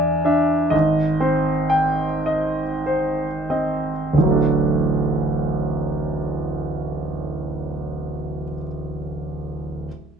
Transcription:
grand piano
Already playing: E2 D4 D5 E5 G#5
0.25 D4 E5
0.70 G#1 D#5
1.20 C4 C5
1.70 G5
2.26 D#5
2.86 C5
3.50 C4 D#5
4.13 D1
4.18 A1
4.22 F#3
4.27 A3
4.31 D4
4.35 F#4

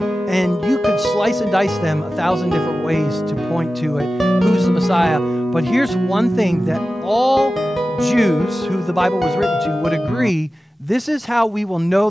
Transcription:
nylon-string guitar
0.00 G#3 B3 G#4 D#5
0.43 D#5
0.63 G#4
0.84 D#3 D#5
1.05 B4
1.26 B3
1.47 A#4
1.67 G#2 G#4
1.90 B3
2.12 D#4
2.31 F#4
2.51 D#3 G#4
2.94 G#3
3.36 B2 B3 D#4 F#4
4.00 F#4
4.20 F#3 D5
4.41 A#4
4.64 B3
4.83 G#4
5.03 B2 F#4
5.67 F4
5.89 F#3 F#4
6.32 B2
6.52 A#2
6.73 G#3 B3 G#4 D#5
7.16 D#5
7.37 G#4
7.56 D#3 D#5
7.77 B4
7.98 B3
8.18 A#4
8.40 G#3
8.62 G#4
9.01 B4
9.22 D#3 F#5
9.43 F5
9.65 D#4
9.85 D#5
10.08 B2

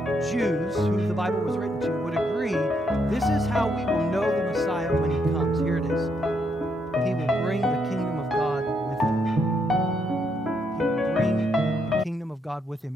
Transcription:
grand piano
Already playing: E2 B2 B3 E4 D#5 E5 F#5
0.06 G#4 C#5
0.40 E4 B4
0.75 G#2 G#4
1.13 G#3
1.28 A4
1.48 B3
1.81 E4 B4
2.16 G#4 E5
2.53 E4 C#5
2.70 D#5
2.88 C#2 E5
3.22 G#2 F#5
3.55 B3 E5
3.88 E4 D#5
4.22 G#4 C#5
4.55 E4 B4
4.90 E2 G#4
5.25 E3
5.40 A4
5.59 C#4
5.90 E4 B4
6.23 G#4 E5
6.61 E4
6.94 B2 D#5
7.29 G#3 E5
7.63 B3 F#5
7.98 D#4
8.31 G#4 G#5
8.67 D#4
9.00 A2 A5
9.36 E3
9.70 F#3 F#5
10.09 C#4
10.46 E4
10.80 C#4 B4
10.98 C#5
11.16 A2 D#5
11.54 D#3 E5
11.92 F#3 D#5

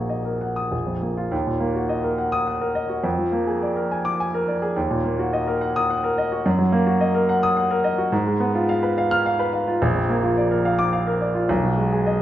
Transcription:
grand piano
Already playing: A#1 A#2 A#3 F#4
0.09 D#5
0.25 A#4
0.41 F#5
0.56 D#6
0.72 A#1
0.87 F2
1.02 A#3
1.17 F4
1.31 D#2
1.47 A#2
1.60 A#3
1.75 F#4
1.89 D#5
2.04 A#4
2.18 F#5
2.32 D#6
2.47 F#5
2.61 A#4
2.75 D#5
2.89 F#4
3.04 F2
3.19 F3
3.32 A#3
3.47 G#4
3.63 D5
3.76 A#4
3.91 G#5
4.05 D6
4.20 G#5
4.34 A#4
4.48 D5
4.62 G#4
4.76 D#2
4.91 A#2
5.04 A#3
5.19 F#4
5.33 D#5
5.47 A#4
5.61 F#5
5.76 D#6
5.90 F#5
6.04 A#4
6.18 D#5
6.32 F#4
6.46 F#2
6.59 F#3
6.72 A#3
6.87 F#4
7.01 D#5
7.15 A#4
7.29 F#5
7.43 D#6
7.57 F#5
7.71 A#4
7.84 D#5
7.98 F#4
8.12 G#2
8.27 G#3
8.40 B3
8.55 F4
8.69 F5
8.83 B4
8.98 F5
9.11 F6
9.26 F5
9.39 B4
9.53 F5
9.68 F4
9.82 A#1
9.95 F2
10.10 A#3
10.23 F4
10.37 D5
10.51 A#4
10.65 F5
10.79 D6
10.93 F5
11.07 A#4
11.21 D5
11.35 F4
11.49 B1
11.64 B2
11.78 G#3
11.92 G#4
12.06 D#5

